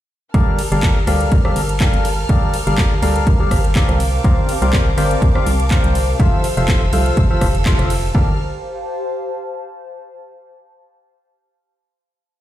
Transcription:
0.34 G1 G3 G4 A4 A#4 D5 F5 A5 F6, kick, closed hi-hat
0.59 F5, open hi-hat, ride
0.72 G1 G3 G4 A4 A#4 C5 D5 F5, closed hi-hat
0.83 kick, clap, closed hi-hat
0.96 A5
1.07 D2 G3 G4 A4 A#4 D5 F5, cross-stick, open hi-hat, ride
1.21 closed hi-hat
1.32 G1, kick, closed hi-hat
1.45 G3 G4 A4 A#4 D5 F5, cross-stick
1.56 G1, open hi-hat, ride
1.69 closed hi-hat
1.80 G3 G4 A4 A#4 D5 F5, kick, clap, closed hi-hat
1.94 G1, closed hi-hat
2.05 open hi-hat, ride
2.29 G1 G3 G4 A4 A#4 D5 F5, kick, closed hi-hat
2.54 open hi-hat, ride
2.67 G1 G3 G4 A4 A#4 D5 F5, closed hi-hat
2.78 kick, clap, closed hi-hat
3.02 D2 G3 G4 A4 A#4 D5 F5, open hi-hat, ride
3.16 closed hi-hat
3.27 G1, kick, closed hi-hat
3.40 G3 G4 A4 A#4 D5 F5
3.51 G1, kick, cross-stick, open hi-hat, ride
3.64 closed hi-hat
3.75 C4 G4 A4 A#4 D5 F5, kick, clap, closed hi-hat
3.89 C2, cross-stick, closed hi-hat
4.00 F5 D6, open hi-hat, ride
4.24 C2 C4 G4 A#4 C5 D5 F5, kick, closed hi-hat
4.49 open hi-hat, ride
4.62 C2 C4 G4 A#4 C5 D5 F5, closed hi-hat
4.73 kick, clap, closed hi-hat
4.98 G1 C4 G4 A#4 C5 D5 F5, cross-stick, open hi-hat, ride
5.11 closed hi-hat
5.22 C2, kick, closed hi-hat
5.35 C4 G4 A#4 C5 D5 F5, cross-stick
5.46 C2, open hi-hat, ride
5.60 closed hi-hat
5.71 C4 G4 A#4 C5 D5 F5, kick, clap, closed hi-hat
5.84 C2, closed hi-hat
5.95 open hi-hat, ride
6.19 F1 F3 F4 A4 C5 E5 F5 E6, kick, closed hi-hat
6.44 open hi-hat, ride
6.57 F1 F3 F4 A4 C5 E5 F5, closed hi-hat
6.68 kick, clap, closed hi-hat
6.93 C2 F3 F4 A4 C5 E5 F5, open hi-hat, ride
7.06 closed hi-hat
7.17 F1, kick, closed hi-hat
7.30 F3 F4 A4 C5 E5 F5
7.41 F1, kick, cross-stick, open hi-hat, ride
7.55 closed hi-hat
7.66 F3 F4 A4 C5 E5 F5, kick, clap, closed hi-hat
7.79 F1, cross-stick, closed hi-hat
7.90 open hi-hat, ride
8.15 G1 G4 A4 A#4 D5 F5 A5 F6, kick
8.22 C5
8.30 F5
8.37 A5

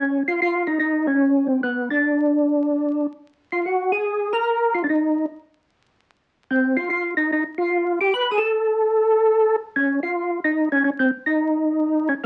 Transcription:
0.00 C#4
0.28 F4
0.42 F4
0.67 D#4
0.80 D#4
1.07 C#4
1.47 C4
1.63 B3
1.91 D4
3.52 F4
3.65 F#4
3.92 G#4
4.33 A#4
4.74 F4
4.84 D4
4.89 D#4
6.51 C4
6.77 F4
6.90 F4
7.17 D#4
7.32 D#4
7.58 F4
8.01 G4
8.14 B4
8.31 G#4
8.38 A4
9.76 C#4
10.03 F4
10.44 D#4
10.72 C#4
10.84 C#4
10.99 C4
11.26 D#4
12.09 C#4

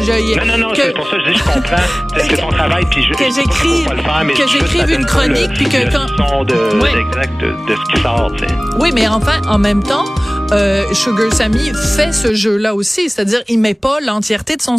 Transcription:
Already playing: C2 C4 D#4 G4 C5 G5
0.00 D5
0.06 closed hi-hat
0.13 closed hi-hat
0.20 D#5, closed hi-hat
0.27 closed hi-hat
0.34 closed hi-hat
0.41 cross-stick
0.73 D5
0.94 C5
1.04 D#5
1.25 D5
1.46 F1 D#3 G#3 F4 F6, kick, closed hi-hat
1.67 F5 D6, closed hi-hat
1.77 F1, kick, closed hi-hat
1.88 D#6
2.09 closed hi-hat
2.20 closed hi-hat
2.29 F2, finger snap, snare
2.40 F1
2.51 F2 D#6, kick
2.72 D6, closed hi-hat
2.82 F1, kick
2.93 closed hi-hat
3.03 C2
3.13 D#3 C4 D#4 G5 C6, closed hi-hat
3.35 D6, closed hi-hat
3.45 C2, kick, closed hi-hat
3.56 D#6
3.77 closed hi-hat
3.88 closed hi-hat
3.98 D2 D#5
4.08 C2 D6
4.29 C6
4.40 D#6
4.50 closed hi-hat
4.60 C2, finger snap, kick, snare, closed hi-hat
4.82 G#1 C3 G#3 G4 G#6, kick, closed hi-hat
5.02 D5 F6, closed hi-hat
5.13 G#1, kick, closed hi-hat
5.24 G6
5.45 closed hi-hat
5.55 G#2, closed hi-hat
5.65 finger snap, snare
5.86 G#1 G6, kick
6.07 D#6, closed hi-hat
6.18 G#1, kick
6.28 closed hi-hat
6.39 G#2
6.49 D#3 C4 D#4 D#5 C6, closed hi-hat
6.70 D6, closed hi-hat
6.81 D#2, kick, closed hi-hat
6.91 D#6
7.12 cross-stick, closed hi-hat
7.23 closed hi-hat
7.44 D6
7.65 C6
7.75 D#6
7.85 closed hi-hat
7.96 G2 D6, finger snap, kick, snare, closed hi-hat
8.16 F1 D#3 G#3 C4 D#4 F4 G#4 F6, kick, closed hi-hat
8.38 F5 D6, closed hi-hat
8.49 F1, kick, closed hi-hat
8.59 D#6
8.81 closed hi-hat
8.91 closed hi-hat
9.01 F2, finger snap, snare
9.12 F1
9.22 F2 D#6, kick
9.43 D6, closed hi-hat
9.54 F1, kick
9.64 closed hi-hat
9.75 C2
9.84 C3 C4 D#4 G4 G5 C6, closed hi-hat
10.06 D6, closed hi-hat
10.17 C2, kick, closed hi-hat
10.27 D#6
10.48 closed hi-hat
10.59 closed hi-hat
10.69 D2 D#5
10.80 C2 D6
11.00 C6
11.11 D#6
11.21 closed hi-hat
11.31 C2, finger snap, kick, snare, closed hi-hat
11.52 G#1 C3 G#3 C4 D#4 G4 G#6, kick, closed hi-hat
11.74 D5 F6, closed hi-hat
11.84 G#1, kick, closed hi-hat
11.95 G6
12.16 closed hi-hat
12.26 G#2, closed hi-hat

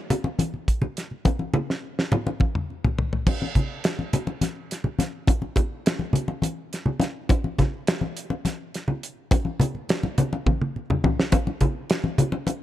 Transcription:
0.10 closed hi-hat, low conga
0.24 muted conga, low conga
0.39 closed hi-hat, high conga, low conga
0.54 low conga
0.68 kick, closed hi-hat
0.82 low conga
0.97 snare, closed hi-hat
1.11 low conga
1.25 kick, closed hi-hat, muted conga
1.39 high conga
1.54 high tom, low conga
1.70 snare
1.99 snare
2.12 mid tom, low conga
2.27 muted conga, low conga
2.40 kick, high conga, low conga
2.55 mid tom, low conga
2.70 low conga
2.84 floor tom, low conga
2.99 floor tom, low conga
3.13 floor tom
3.27 kick, crash, muted conga, low conga
3.42 high conga
3.55 kick, closed hi-hat, low conga
3.84 snare, closed hi-hat
3.99 high conga
4.13 closed hi-hat, low conga
4.27 muted conga
4.41 snare, closed hi-hat, high conga
4.71 snare, closed hi-hat
4.84 low conga
4.99 snare, closed hi-hat, high conga
5.27 kick, closed hi-hat, muted conga, low conga
5.42 high conga
5.56 kick, closed hi-hat, low conga
5.86 snare, closed hi-hat
5.99 high conga
6.13 closed hi-hat, low conga
6.28 muted conga
6.42 closed hi-hat, high conga
6.73 snare, closed hi-hat
6.86 low conga
7.00 snare, closed hi-hat, high conga
7.29 kick, closed hi-hat, muted conga, low conga
7.44 high conga
7.59 kick, snare, closed hi-hat, low conga
7.87 snare, closed hi-hat
8.01 high conga
8.17 closed hi-hat
8.30 muted conga
8.45 snare, closed hi-hat, high conga
8.74 snare, closed hi-hat
8.88 low conga
9.03 closed hi-hat
9.31 kick, closed hi-hat, muted conga, low conga
9.45 high conga
9.60 closed hi-hat, low conga
9.75 low conga
9.89 snare, closed hi-hat, low conga
10.03 high conga, low conga
10.18 closed hi-hat, low conga
10.33 muted conga
10.46 kick, high tom, high conga, low conga
10.61 high tom, low conga
10.76 low conga
10.90 mid tom, low conga
11.04 floor tom, high conga
11.20 snare
11.32 kick, closed hi-hat, muted conga, low conga
11.47 high conga
11.61 kick, closed hi-hat, low conga
11.90 snare, closed hi-hat
12.04 high conga
12.18 closed hi-hat, low conga
12.32 muted conga
12.47 closed hi-hat, high conga

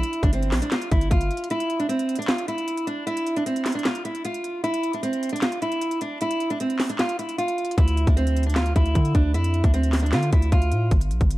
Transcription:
Already playing: E4
0.03 closed hi-hat
0.13 closed hi-hat
0.23 G1 D4, kick, closed hi-hat
0.33 C4, closed hi-hat
0.43 closed hi-hat
0.52 A#1, snare, clap, closed hi-hat, open hi-hat
0.62 D4, closed hi-hat
0.72 F4, snare, clap, closed hi-hat
0.82 closed hi-hat
0.91 G1 E4, kick, closed hi-hat
1.01 closed hi-hat
1.11 G1 F4, kick, closed hi-hat
1.21 closed hi-hat
1.31 closed hi-hat
1.37 closed hi-hat
1.44 closed hi-hat
1.50 E4, closed hi-hat
1.60 closed hi-hat
1.70 closed hi-hat
1.79 D4, closed hi-hat
1.89 C4, closed hi-hat
1.99 closed hi-hat
2.09 closed hi-hat
2.16 D4, closed hi-hat
2.22 closed hi-hat
2.28 F4, snare, clap, closed hi-hat
2.38 closed hi-hat
2.48 E4, closed hi-hat
2.58 closed hi-hat
2.68 closed hi-hat
2.77 closed hi-hat
2.87 D4, closed hi-hat
3.07 E4, closed hi-hat
3.17 closed hi-hat
3.27 closed hi-hat
3.36 D4, closed hi-hat
3.46 C4, closed hi-hat
3.56 closed hi-hat
3.65 snare, clap, closed hi-hat, open hi-hat
3.72 D4, closed hi-hat
3.79 closed hi-hat
3.85 F4, snare, clap, closed hi-hat
3.95 closed hi-hat
4.05 E4, closed hi-hat
4.15 closed hi-hat
4.25 F4, closed hi-hat
4.34 closed hi-hat
4.44 closed hi-hat
4.64 E4, closed hi-hat
4.74 closed hi-hat
4.83 closed hi-hat
4.93 D4, closed hi-hat
5.03 C4, closed hi-hat
5.13 closed hi-hat
5.23 closed hi-hat
5.29 D4, closed hi-hat
5.36 closed hi-hat
5.42 F4, snare, clap, closed hi-hat
5.52 closed hi-hat
5.62 E4, closed hi-hat
5.72 closed hi-hat
5.82 closed hi-hat
5.91 closed hi-hat
6.01 D4, closed hi-hat
6.21 E4, closed hi-hat
6.31 closed hi-hat
6.40 closed hi-hat
6.50 D4, closed hi-hat
6.60 C4, closed hi-hat
6.70 closed hi-hat
6.79 snare, clap, closed hi-hat, open hi-hat
6.89 D4, closed hi-hat
6.99 F4, snare, clap, closed hi-hat
7.09 closed hi-hat
7.19 E4, closed hi-hat
7.29 closed hi-hat
7.38 F4, closed hi-hat
7.48 closed hi-hat
7.58 closed hi-hat
7.65 closed hi-hat
7.71 closed hi-hat
7.78 D2 E4, kick, closed hi-hat
7.88 closed hi-hat
7.97 closed hi-hat
8.07 D2 D4, kick, closed hi-hat
8.17 C4, closed hi-hat
8.27 closed hi-hat
8.37 closed hi-hat
8.43 D4, closed hi-hat
8.50 closed hi-hat
8.56 F4, snare, clap, closed hi-hat
8.66 closed hi-hat
8.76 D2 E4, kick, closed hi-hat
8.86 closed hi-hat
8.95 D3, kick, closed hi-hat
9.05 closed hi-hat
9.15 D2 D4, kick, closed hi-hat
9.34 F2 E4, closed hi-hat
9.44 closed hi-hat
9.54 closed hi-hat
9.64 D2 D4, kick, closed hi-hat
9.74 C4, closed hi-hat
9.83 closed hi-hat
9.93 snare, clap, closed hi-hat, open hi-hat
10.00 D4, closed hi-hat
10.06 closed hi-hat
10.12 D3 F4, snare, clap, closed hi-hat
10.23 closed hi-hat
10.32 D2 E4, kick, closed hi-hat
10.42 closed hi-hat
10.52 D2 F4, kick, closed hi-hat
10.62 closed hi-hat
10.72 A2, closed hi-hat
10.91 G1, kick, closed hi-hat
11.01 closed hi-hat
11.11 A#1, closed hi-hat
11.21 G1, kick, closed hi-hat
11.31 closed hi-hat

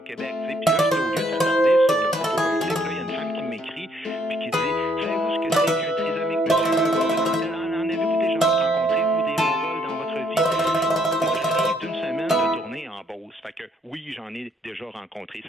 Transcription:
Already playing: C3
0.18 A3 C4 F4
0.66 E2 E5
0.79 D5
0.91 C5
1.16 G#3 B3 E4 B4
1.40 C5
1.64 B2
1.89 D5
2.12 G#3 B3 E4 B4
2.24 A4
2.38 G#4
2.61 F2 G#4
2.70 A4
2.76 G#4
3.08 A3 C4 F4
3.58 C3
4.05 A3 C4 F4
4.52 E2 G#4 B4
5.02 G#3 B3 E4
5.50 B2 E5
5.54 B4 D5
5.59 B4
5.67 B4 E5
5.97 G#3 B3 E4
6.46 A2 E5
6.50 C5
6.57 C5 E5
6.63 C5 E5
6.72 C5 E5
6.77 C5 E5
6.85 C5 E5
6.93 A3 C4 E4 C5 E5
7.01 C5 E5
7.09 C5 E5
7.17 C5 E5
7.25 C5 E5
7.33 C5 E5
7.42 E2
7.92 A3 C4 E4
8.41 F2 C5 E5
8.89 A3 C4 F4
9.38 C3 F4 A4
9.89 A3 C4 F4
10.36 E2 B4 E5
10.43 C5 E5
10.51 C5 E5
10.59 C5 E5
10.64 C5 E5
10.74 C5 E5
10.82 G#3 B3 E4 C5 E5
10.90 C5 E5
10.96 C5 E5
11.04 C5 E5
11.11 C5 E5
11.20 C5 E5
11.26 C5 E5
11.34 B2 C5 E5
11.42 C5 E5
11.48 C5 E5
11.54 C5
11.59 E5
11.63 C5 E5
11.81 G#3 B3 E4
12.29 E2 B2 G#3 B3 E4 B4 E5

